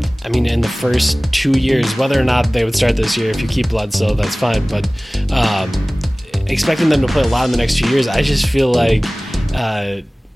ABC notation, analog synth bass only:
X:1
M:4/4
L:1/16
Q:1/4=100
K:G
V:1 name="Analog synth bass" clef=bass
z2 D,, D,, z2 D,, D,, z2 D,,, D,, z2 D,, D,, | z2 G,,, G,,, z2 G,,, G,,, z2 G,, G,,, z2 G,,, G,,, | z2 G,,, G,,, z2 G,,, G,,, z2 G,, G,,, z2 G,,, G,,, | z2 E,,, E,,, z2 E,,, E,,, z2 E,, E,,, z2 E,,, E,,, |]